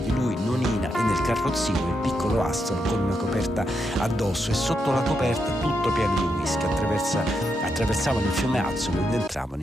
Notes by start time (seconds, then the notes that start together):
Already playing: G1 C#3 G3 A#3 D#4 F4
0.09 G#1 C3 F#3 G#3 C4 D#4 G#4, kick, closed hi-hat
0.37 open hi-hat
0.52 G#2
0.64 C3 F#3 G#3 D#4, kick, snare, clap, closed hi-hat
0.79 D#2
0.91 F4, open hi-hat
1.06 G#1 C3 F#3 G#3 D#4
1.20 F#1, kick, closed hi-hat
1.47 A#1 C3 F#3 G#3 D#4, open hi-hat
1.63 snare
1.75 C4, kick, snare, clap, closed hi-hat
1.89 C2 C3 F#3 G#3 D#4
2.02 D#1, open hi-hat
2.17 E1
2.29 F1 C3 D#3 F3 A#3 D4 F4, kick, closed hi-hat
2.38 D#4
2.57 open hi-hat
2.72 F2
2.85 C3 F3 A#3 F4, kick, snare, clap, closed hi-hat
3.01 C2
3.12 open hi-hat
3.26 F1 C3 F3 A#3 D#4
3.40 F1, kick, closed hi-hat
3.66 A#1 C3 F3 A#3 D#4, open hi-hat
3.84 snare
3.95 kick, snare, clap, closed hi-hat
4.08 C2 C3 F3 A#3 D#4
4.23 G#1, open hi-hat
4.38 A1
4.49 A#1 C#3 G#3 A#3 C#4 F4 G#4 F5, kick, closed hi-hat
4.78 open hi-hat
4.92 A#2 C#3 G#3 A#3 F4
5.06 kick, snare, clap, closed hi-hat
5.19 F2 C#3 G#3 A#3 F4
5.33 D#4, open hi-hat
5.48 A#1
5.61 G#1 F4, kick, closed hi-hat
5.89 C#2, open hi-hat
6.16 kick, snare, clap, closed hi-hat
6.30 F2
6.43 D#2 C#3 F#3 G3 A#3 C#4 D#4 A#4 A#5, open hi-hat
6.50 G3
6.58 D2
6.71 D#2, kick, closed hi-hat
6.99 open hi-hat
7.13 C#3 D#3 G3 A#3 D#4
7.27 kick, snare, clap, closed hi-hat
7.40 A#2 C#3 G3 A#3 D#4
7.54 open hi-hat
7.69 D#2
7.82 C#2, kick, closed hi-hat
8.10 D#2, open hi-hat
8.24 C#3 G3 A#3 D#4, snare
8.37 kick, snare, clap, closed hi-hat
8.52 G2
8.65 F#1, open hi-hat
8.80 G1
8.93 G#1 C3 F#3 G#3 D#4 F#4 G#4 G#5, kick, closed hi-hat
9.20 open hi-hat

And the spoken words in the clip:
di lui, Nonina e nel carrozzino il piccolo Astor con una coperta addosso e sotto la coperta tutto pieno di whisky. attraversavano il fiume Hudson ed entravano